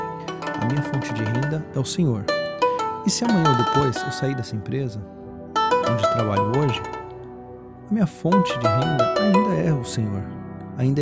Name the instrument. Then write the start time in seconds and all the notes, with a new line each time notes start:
pipa
Already playing: E3 A4
0.28 F#4
0.42 D3
0.47 D4
0.54 D4
0.62 D4
0.70 D4
0.77 D4
0.85 D4
0.94 D4
1.02 D4
1.09 D4
1.19 D4
1.26 D4
1.35 D4
1.42 D4
2.28 D5
2.62 B4
2.79 A4
3.25 F#3
3.29 F#4
3.45 A4
3.54 A4
3.59 A4
3.67 A4
3.74 A4
3.96 F#4
5.56 A4
5.71 B4
5.83 D5 E5
6.03 E5
6.19 D5
6.36 B4
6.54 A4
6.62 A4
6.69 A4
6.76 A4
6.84 A4
6.93 A4
8.32 B4
8.50 D5
8.64 E3 E5
8.82 F#5
8.99 E5
9.16 D5
9.34 B4